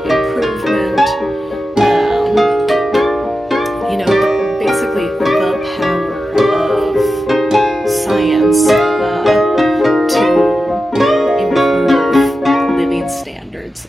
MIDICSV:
0, 0, Header, 1, 4, 480
1, 0, Start_track
1, 0, Key_signature, -4, "major"
1, 0, Tempo, 573614
1, 1490, Time_signature, 4, 2, 24, 8
1, 7254, Key_signature, -4, "minor"
1, 11077, End_track
2, 0, Start_track
2, 0, Title_t, "Resonator guitar played with a steel bar"
2, 0, Program_c, 0, 25
2, 79, Note_on_c, 0, 75, 77
2, 84, Note_on_c, 0, 67, 61
2, 321, Note_off_c, 0, 67, 0
2, 343, Note_off_c, 0, 75, 0
2, 351, Note_on_c, 0, 73, 79
2, 359, Note_on_c, 0, 65, 63
2, 535, Note_off_c, 0, 65, 0
2, 550, Note_off_c, 0, 73, 0
2, 554, Note_on_c, 0, 63, 58
2, 556, Note_on_c, 0, 72, 81
2, 795, Note_off_c, 0, 63, 0
2, 796, Note_off_c, 0, 72, 0
2, 817, Note_on_c, 0, 82, 91
2, 821, Note_on_c, 0, 73, 70
2, 1467, Note_off_c, 0, 73, 0
2, 1512, Note_on_c, 0, 80, 97
2, 1519, Note_off_c, 0, 82, 0
2, 1527, Note_on_c, 0, 74, 68
2, 1957, Note_off_c, 0, 74, 0
2, 1982, Note_on_c, 0, 68, 61
2, 1983, Note_on_c, 0, 77, 82
2, 1996, Note_off_c, 0, 80, 0
2, 2230, Note_off_c, 0, 68, 0
2, 2248, Note_off_c, 0, 77, 0
2, 2251, Note_on_c, 0, 75, 80
2, 2261, Note_on_c, 0, 67, 65
2, 2447, Note_off_c, 0, 67, 0
2, 2457, Note_off_c, 0, 75, 0
2, 2461, Note_on_c, 0, 74, 79
2, 2470, Note_on_c, 0, 65, 65
2, 2903, Note_off_c, 0, 74, 0
2, 2908, Note_off_c, 0, 65, 0
2, 2933, Note_on_c, 0, 65, 57
2, 2936, Note_on_c, 0, 74, 78
2, 3379, Note_off_c, 0, 65, 0
2, 3428, Note_off_c, 0, 74, 0
2, 3440, Note_on_c, 0, 75, 92
2, 3444, Note_on_c, 0, 67, 65
2, 3876, Note_off_c, 0, 67, 0
2, 3911, Note_on_c, 0, 79, 90
2, 3920, Note_off_c, 0, 75, 0
2, 3922, Note_on_c, 0, 70, 68
2, 4355, Note_off_c, 0, 70, 0
2, 4396, Note_off_c, 0, 79, 0
2, 4396, Note_on_c, 0, 75, 82
2, 4403, Note_on_c, 0, 67, 59
2, 4739, Note_off_c, 0, 75, 0
2, 4739, Note_on_c, 0, 73, 82
2, 4832, Note_off_c, 0, 73, 0
2, 4836, Note_off_c, 0, 67, 0
2, 4870, Note_on_c, 0, 67, 58
2, 4872, Note_on_c, 0, 73, 76
2, 5309, Note_off_c, 0, 67, 0
2, 5309, Note_off_c, 0, 73, 0
2, 5340, Note_on_c, 0, 75, 78
2, 5353, Note_on_c, 0, 67, 56
2, 5784, Note_off_c, 0, 75, 0
2, 5790, Note_off_c, 0, 67, 0
2, 6101, Note_on_c, 0, 72, 83
2, 6108, Note_on_c, 0, 63, 62
2, 6291, Note_off_c, 0, 63, 0
2, 6308, Note_off_c, 0, 72, 0
2, 6309, Note_on_c, 0, 80, 97
2, 6317, Note_on_c, 0, 72, 77
2, 7020, Note_off_c, 0, 80, 0
2, 7024, Note_off_c, 0, 72, 0
2, 7270, Note_on_c, 0, 68, 86
2, 7276, Note_on_c, 0, 77, 106
2, 7709, Note_off_c, 0, 68, 0
2, 7749, Note_on_c, 0, 68, 74
2, 7759, Note_off_c, 0, 77, 0
2, 7762, Note_on_c, 0, 75, 92
2, 7995, Note_off_c, 0, 68, 0
2, 8015, Note_on_c, 0, 63, 69
2, 8027, Note_on_c, 0, 72, 83
2, 8028, Note_off_c, 0, 75, 0
2, 8205, Note_off_c, 0, 63, 0
2, 8231, Note_off_c, 0, 72, 0
2, 8238, Note_on_c, 0, 63, 59
2, 8245, Note_on_c, 0, 70, 78
2, 8479, Note_off_c, 0, 63, 0
2, 8483, Note_off_c, 0, 70, 0
2, 8490, Note_on_c, 0, 63, 62
2, 8505, Note_on_c, 0, 72, 76
2, 8935, Note_off_c, 0, 63, 0
2, 8942, Note_off_c, 0, 72, 0
2, 9204, Note_on_c, 0, 70, 82
2, 9207, Note_on_c, 0, 75, 99
2, 9637, Note_off_c, 0, 70, 0
2, 9668, Note_on_c, 0, 65, 69
2, 9672, Note_off_c, 0, 75, 0
2, 9675, Note_on_c, 0, 73, 92
2, 9914, Note_off_c, 0, 65, 0
2, 9942, Note_on_c, 0, 61, 70
2, 9944, Note_off_c, 0, 73, 0
2, 9952, Note_on_c, 0, 70, 83
2, 10128, Note_off_c, 0, 61, 0
2, 10150, Note_on_c, 0, 61, 63
2, 10153, Note_off_c, 0, 70, 0
2, 10167, Note_on_c, 0, 68, 80
2, 10221, Note_off_c, 0, 61, 0
2, 10236, Note_off_c, 0, 68, 0
2, 10419, Note_on_c, 0, 61, 64
2, 10424, Note_on_c, 0, 70, 78
2, 10859, Note_off_c, 0, 61, 0
2, 10861, Note_off_c, 0, 70, 0
2, 11077, End_track
3, 0, Start_track
3, 0, Title_t, "Steel-string acoustic guitar"
3, 0, Program_c, 1, 25
3, 0, Note_on_c, 1, 70, 90
3, 1482, Note_on_c, 1, 68, 90
3, 1548, Note_off_c, 1, 70, 0
3, 3408, Note_on_c, 1, 67, 89
3, 3466, Note_off_c, 1, 68, 0
3, 5298, Note_off_c, 1, 67, 0
3, 5337, Note_on_c, 1, 67, 88
3, 6262, Note_off_c, 1, 67, 0
3, 6283, Note_on_c, 1, 65, 76
3, 6775, Note_on_c, 1, 63, 63
3, 6784, Note_off_c, 1, 65, 0
3, 7221, Note_off_c, 1, 63, 0
3, 7266, Note_on_c, 1, 65, 79
3, 9146, Note_off_c, 1, 65, 0
3, 9166, Note_on_c, 1, 68, 89
3, 11077, Note_off_c, 1, 68, 0
3, 11077, End_track
4, 0, Start_track
4, 0, Title_t, "Ukulele"
4, 0, Program_c, 2, 24
4, 37, Note_on_c, 2, 70, 57
4, 38, Note_on_c, 2, 63, 58
4, 44, Note_on_c, 2, 67, 55
4, 49, Note_on_c, 2, 73, 64
4, 296, Note_off_c, 2, 73, 0
4, 305, Note_off_c, 2, 67, 0
4, 307, Note_on_c, 2, 73, 45
4, 314, Note_off_c, 2, 63, 0
4, 315, Note_off_c, 2, 70, 0
4, 315, Note_on_c, 2, 67, 43
4, 324, Note_on_c, 2, 63, 39
4, 520, Note_off_c, 2, 67, 0
4, 521, Note_off_c, 2, 63, 0
4, 522, Note_off_c, 2, 73, 0
4, 523, Note_on_c, 2, 70, 68
4, 530, Note_on_c, 2, 67, 74
4, 531, Note_on_c, 2, 63, 74
4, 532, Note_on_c, 2, 73, 68
4, 768, Note_off_c, 2, 73, 0
4, 778, Note_on_c, 2, 73, 47
4, 780, Note_off_c, 2, 67, 0
4, 786, Note_off_c, 2, 63, 0
4, 790, Note_on_c, 2, 67, 47
4, 796, Note_on_c, 2, 63, 40
4, 798, Note_off_c, 2, 70, 0
4, 997, Note_off_c, 2, 63, 0
4, 997, Note_on_c, 2, 70, 51
4, 998, Note_off_c, 2, 73, 0
4, 1004, Note_off_c, 2, 67, 0
4, 1007, Note_on_c, 2, 63, 52
4, 1014, Note_on_c, 2, 67, 57
4, 1018, Note_on_c, 2, 73, 56
4, 1252, Note_off_c, 2, 73, 0
4, 1261, Note_off_c, 2, 67, 0
4, 1262, Note_on_c, 2, 73, 52
4, 1268, Note_off_c, 2, 63, 0
4, 1271, Note_on_c, 2, 67, 42
4, 1276, Note_off_c, 2, 70, 0
4, 1278, Note_on_c, 2, 63, 41
4, 1471, Note_on_c, 2, 68, 70
4, 1474, Note_off_c, 2, 63, 0
4, 1474, Note_off_c, 2, 67, 0
4, 1476, Note_off_c, 2, 73, 0
4, 1477, Note_on_c, 2, 62, 70
4, 1477, Note_on_c, 2, 65, 81
4, 1480, Note_on_c, 2, 70, 81
4, 1737, Note_off_c, 2, 70, 0
4, 1743, Note_off_c, 2, 65, 0
4, 1747, Note_on_c, 2, 70, 50
4, 1750, Note_off_c, 2, 62, 0
4, 1753, Note_off_c, 2, 68, 0
4, 1753, Note_on_c, 2, 65, 46
4, 1760, Note_on_c, 2, 62, 36
4, 1944, Note_off_c, 2, 62, 0
4, 1951, Note_on_c, 2, 68, 53
4, 1955, Note_off_c, 2, 65, 0
4, 1955, Note_on_c, 2, 62, 56
4, 1959, Note_off_c, 2, 70, 0
4, 1965, Note_on_c, 2, 65, 55
4, 1969, Note_on_c, 2, 70, 57
4, 2223, Note_off_c, 2, 70, 0
4, 2233, Note_off_c, 2, 68, 0
4, 2233, Note_on_c, 2, 70, 49
4, 2234, Note_off_c, 2, 65, 0
4, 2235, Note_off_c, 2, 62, 0
4, 2244, Note_on_c, 2, 65, 46
4, 2253, Note_on_c, 2, 62, 39
4, 2445, Note_off_c, 2, 62, 0
4, 2446, Note_off_c, 2, 65, 0
4, 2446, Note_off_c, 2, 70, 0
4, 2448, Note_on_c, 2, 68, 77
4, 2455, Note_on_c, 2, 62, 82
4, 2456, Note_on_c, 2, 65, 76
4, 2461, Note_on_c, 2, 70, 74
4, 2697, Note_off_c, 2, 70, 0
4, 2705, Note_off_c, 2, 65, 0
4, 2707, Note_on_c, 2, 70, 48
4, 2713, Note_off_c, 2, 62, 0
4, 2715, Note_on_c, 2, 65, 41
4, 2722, Note_off_c, 2, 68, 0
4, 2723, Note_on_c, 2, 62, 45
4, 2923, Note_off_c, 2, 70, 0
4, 2926, Note_off_c, 2, 62, 0
4, 2928, Note_off_c, 2, 65, 0
4, 2931, Note_on_c, 2, 68, 56
4, 2936, Note_on_c, 2, 62, 58
4, 2939, Note_on_c, 2, 65, 57
4, 2945, Note_on_c, 2, 70, 61
4, 3178, Note_off_c, 2, 70, 0
4, 3185, Note_off_c, 2, 65, 0
4, 3188, Note_on_c, 2, 70, 52
4, 3190, Note_off_c, 2, 62, 0
4, 3195, Note_on_c, 2, 65, 46
4, 3200, Note_on_c, 2, 62, 40
4, 3203, Note_off_c, 2, 68, 0
4, 3393, Note_off_c, 2, 70, 0
4, 3399, Note_off_c, 2, 62, 0
4, 3402, Note_on_c, 2, 63, 69
4, 3403, Note_on_c, 2, 70, 78
4, 3406, Note_off_c, 2, 65, 0
4, 3410, Note_on_c, 2, 67, 77
4, 3411, Note_on_c, 2, 73, 78
4, 3662, Note_off_c, 2, 73, 0
4, 3672, Note_on_c, 2, 73, 52
4, 3673, Note_off_c, 2, 67, 0
4, 3679, Note_off_c, 2, 63, 0
4, 3679, Note_off_c, 2, 70, 0
4, 3683, Note_on_c, 2, 67, 42
4, 3692, Note_on_c, 2, 63, 35
4, 3871, Note_off_c, 2, 63, 0
4, 3878, Note_on_c, 2, 70, 59
4, 3879, Note_off_c, 2, 67, 0
4, 3881, Note_on_c, 2, 63, 59
4, 3884, Note_off_c, 2, 73, 0
4, 3889, Note_on_c, 2, 67, 63
4, 3894, Note_on_c, 2, 73, 61
4, 4136, Note_off_c, 2, 73, 0
4, 4146, Note_on_c, 2, 73, 56
4, 4147, Note_off_c, 2, 67, 0
4, 4155, Note_off_c, 2, 63, 0
4, 4157, Note_off_c, 2, 70, 0
4, 4157, Note_on_c, 2, 67, 47
4, 4165, Note_on_c, 2, 63, 42
4, 4343, Note_off_c, 2, 63, 0
4, 4343, Note_off_c, 2, 67, 0
4, 4350, Note_on_c, 2, 70, 74
4, 4352, Note_off_c, 2, 73, 0
4, 4353, Note_on_c, 2, 63, 74
4, 4353, Note_on_c, 2, 67, 74
4, 4362, Note_on_c, 2, 73, 78
4, 4614, Note_off_c, 2, 73, 0
4, 4622, Note_off_c, 2, 67, 0
4, 4624, Note_on_c, 2, 73, 51
4, 4632, Note_on_c, 2, 67, 46
4, 4633, Note_off_c, 2, 70, 0
4, 4635, Note_off_c, 2, 63, 0
4, 4643, Note_on_c, 2, 63, 41
4, 4830, Note_off_c, 2, 63, 0
4, 4830, Note_on_c, 2, 70, 54
4, 4837, Note_off_c, 2, 67, 0
4, 4840, Note_off_c, 2, 73, 0
4, 4840, Note_on_c, 2, 63, 57
4, 4847, Note_on_c, 2, 67, 64
4, 4851, Note_on_c, 2, 73, 62
4, 5096, Note_off_c, 2, 73, 0
4, 5106, Note_off_c, 2, 67, 0
4, 5106, Note_on_c, 2, 73, 46
4, 5112, Note_off_c, 2, 63, 0
4, 5113, Note_off_c, 2, 70, 0
4, 5116, Note_on_c, 2, 67, 40
4, 5122, Note_on_c, 2, 63, 41
4, 5299, Note_off_c, 2, 67, 0
4, 5300, Note_off_c, 2, 63, 0
4, 5309, Note_on_c, 2, 67, 72
4, 5310, Note_on_c, 2, 63, 72
4, 5315, Note_on_c, 2, 68, 77
4, 5318, Note_off_c, 2, 73, 0
4, 5322, Note_on_c, 2, 72, 72
4, 5582, Note_off_c, 2, 72, 0
4, 5587, Note_off_c, 2, 68, 0
4, 5592, Note_on_c, 2, 72, 50
4, 5593, Note_off_c, 2, 67, 0
4, 5594, Note_off_c, 2, 63, 0
4, 5597, Note_on_c, 2, 68, 43
4, 5608, Note_on_c, 2, 63, 41
4, 5798, Note_off_c, 2, 63, 0
4, 5801, Note_off_c, 2, 68, 0
4, 5802, Note_on_c, 2, 67, 53
4, 5807, Note_off_c, 2, 72, 0
4, 5808, Note_on_c, 2, 63, 61
4, 5811, Note_on_c, 2, 68, 62
4, 5821, Note_on_c, 2, 72, 62
4, 6067, Note_off_c, 2, 72, 0
4, 6077, Note_on_c, 2, 72, 48
4, 6078, Note_off_c, 2, 68, 0
4, 6080, Note_off_c, 2, 67, 0
4, 6083, Note_off_c, 2, 63, 0
4, 6088, Note_on_c, 2, 68, 44
4, 6091, Note_on_c, 2, 63, 44
4, 6281, Note_off_c, 2, 63, 0
4, 6286, Note_off_c, 2, 72, 0
4, 6286, Note_on_c, 2, 67, 65
4, 6291, Note_off_c, 2, 68, 0
4, 6291, Note_on_c, 2, 63, 67
4, 6296, Note_on_c, 2, 72, 77
4, 6301, Note_on_c, 2, 68, 69
4, 6550, Note_off_c, 2, 72, 0
4, 6553, Note_off_c, 2, 68, 0
4, 6560, Note_on_c, 2, 72, 48
4, 6562, Note_off_c, 2, 67, 0
4, 6563, Note_on_c, 2, 68, 44
4, 6565, Note_off_c, 2, 63, 0
4, 6574, Note_on_c, 2, 63, 43
4, 6754, Note_off_c, 2, 63, 0
4, 6755, Note_on_c, 2, 67, 51
4, 6759, Note_off_c, 2, 68, 0
4, 6764, Note_on_c, 2, 63, 56
4, 6767, Note_off_c, 2, 72, 0
4, 6769, Note_on_c, 2, 68, 57
4, 6777, Note_on_c, 2, 72, 62
4, 7023, Note_off_c, 2, 72, 0
4, 7032, Note_off_c, 2, 68, 0
4, 7033, Note_on_c, 2, 72, 53
4, 7037, Note_off_c, 2, 67, 0
4, 7038, Note_off_c, 2, 63, 0
4, 7042, Note_on_c, 2, 68, 49
4, 7048, Note_on_c, 2, 63, 49
4, 7225, Note_off_c, 2, 68, 0
4, 7229, Note_off_c, 2, 63, 0
4, 7235, Note_on_c, 2, 68, 67
4, 7238, Note_off_c, 2, 72, 0
4, 7239, Note_on_c, 2, 63, 72
4, 7242, Note_on_c, 2, 65, 75
4, 7248, Note_on_c, 2, 72, 87
4, 7513, Note_off_c, 2, 72, 0
4, 7517, Note_off_c, 2, 68, 0
4, 7519, Note_off_c, 2, 63, 0
4, 7520, Note_off_c, 2, 65, 0
4, 7523, Note_on_c, 2, 72, 53
4, 7528, Note_on_c, 2, 65, 47
4, 7529, Note_on_c, 2, 63, 42
4, 7721, Note_off_c, 2, 63, 0
4, 7726, Note_off_c, 2, 65, 0
4, 7729, Note_off_c, 2, 72, 0
4, 7731, Note_on_c, 2, 68, 79
4, 7732, Note_on_c, 2, 63, 72
4, 7736, Note_on_c, 2, 65, 79
4, 7739, Note_on_c, 2, 72, 75
4, 7977, Note_off_c, 2, 72, 0
4, 7987, Note_on_c, 2, 72, 51
4, 7991, Note_off_c, 2, 65, 0
4, 7995, Note_off_c, 2, 63, 0
4, 8001, Note_on_c, 2, 65, 46
4, 8004, Note_off_c, 2, 68, 0
4, 8005, Note_on_c, 2, 63, 40
4, 8188, Note_off_c, 2, 63, 0
4, 8192, Note_on_c, 2, 68, 51
4, 8197, Note_off_c, 2, 65, 0
4, 8198, Note_on_c, 2, 63, 60
4, 8199, Note_off_c, 2, 72, 0
4, 8207, Note_on_c, 2, 65, 63
4, 8209, Note_on_c, 2, 72, 69
4, 8452, Note_off_c, 2, 72, 0
4, 8461, Note_off_c, 2, 65, 0
4, 8462, Note_on_c, 2, 72, 51
4, 8464, Note_off_c, 2, 63, 0
4, 8471, Note_on_c, 2, 65, 47
4, 8474, Note_on_c, 2, 63, 40
4, 8475, Note_off_c, 2, 68, 0
4, 8660, Note_off_c, 2, 63, 0
4, 8663, Note_on_c, 2, 68, 71
4, 8664, Note_off_c, 2, 72, 0
4, 8666, Note_off_c, 2, 65, 0
4, 8670, Note_on_c, 2, 63, 74
4, 8674, Note_on_c, 2, 72, 80
4, 8676, Note_on_c, 2, 65, 78
4, 8926, Note_off_c, 2, 72, 0
4, 8936, Note_on_c, 2, 72, 51
4, 8937, Note_off_c, 2, 65, 0
4, 8944, Note_off_c, 2, 63, 0
4, 8947, Note_on_c, 2, 65, 52
4, 8950, Note_off_c, 2, 68, 0
4, 8954, Note_on_c, 2, 63, 44
4, 9140, Note_off_c, 2, 63, 0
4, 9141, Note_on_c, 2, 70, 76
4, 9144, Note_off_c, 2, 65, 0
4, 9144, Note_on_c, 2, 61, 78
4, 9152, Note_off_c, 2, 72, 0
4, 9154, Note_on_c, 2, 65, 73
4, 9155, Note_on_c, 2, 73, 80
4, 9416, Note_off_c, 2, 73, 0
4, 9422, Note_off_c, 2, 65, 0
4, 9426, Note_on_c, 2, 73, 53
4, 9428, Note_off_c, 2, 61, 0
4, 9429, Note_off_c, 2, 70, 0
4, 9432, Note_on_c, 2, 65, 50
4, 9438, Note_on_c, 2, 61, 40
4, 9620, Note_off_c, 2, 61, 0
4, 9624, Note_on_c, 2, 70, 74
4, 9626, Note_off_c, 2, 73, 0
4, 9630, Note_off_c, 2, 65, 0
4, 9630, Note_on_c, 2, 61, 80
4, 9636, Note_on_c, 2, 73, 77
4, 9640, Note_on_c, 2, 65, 76
4, 9907, Note_off_c, 2, 73, 0
4, 9910, Note_off_c, 2, 70, 0
4, 9912, Note_off_c, 2, 65, 0
4, 9913, Note_off_c, 2, 61, 0
4, 9917, Note_on_c, 2, 73, 53
4, 9922, Note_on_c, 2, 65, 47
4, 9933, Note_on_c, 2, 61, 44
4, 10127, Note_off_c, 2, 61, 0
4, 10129, Note_off_c, 2, 73, 0
4, 10131, Note_on_c, 2, 70, 61
4, 10132, Note_off_c, 2, 65, 0
4, 10137, Note_on_c, 2, 61, 55
4, 10141, Note_on_c, 2, 65, 56
4, 10144, Note_on_c, 2, 73, 62
4, 10381, Note_off_c, 2, 73, 0
4, 10390, Note_off_c, 2, 65, 0
4, 10391, Note_on_c, 2, 73, 56
4, 10400, Note_off_c, 2, 61, 0
4, 10400, Note_on_c, 2, 65, 52
4, 10404, Note_off_c, 2, 70, 0
4, 10410, Note_on_c, 2, 61, 41
4, 10605, Note_off_c, 2, 61, 0
4, 10606, Note_off_c, 2, 73, 0
4, 10609, Note_off_c, 2, 65, 0
4, 10615, Note_on_c, 2, 61, 70
4, 10615, Note_on_c, 2, 70, 71
4, 10619, Note_on_c, 2, 65, 79
4, 10620, Note_on_c, 2, 73, 72
4, 10875, Note_off_c, 2, 73, 0
4, 10885, Note_on_c, 2, 73, 56
4, 10886, Note_off_c, 2, 61, 0
4, 10886, Note_off_c, 2, 70, 0
4, 10888, Note_off_c, 2, 65, 0
4, 10899, Note_on_c, 2, 65, 43
4, 10903, Note_on_c, 2, 61, 41
4, 11077, Note_off_c, 2, 61, 0
4, 11077, Note_off_c, 2, 65, 0
4, 11077, Note_off_c, 2, 73, 0
4, 11077, End_track
0, 0, End_of_file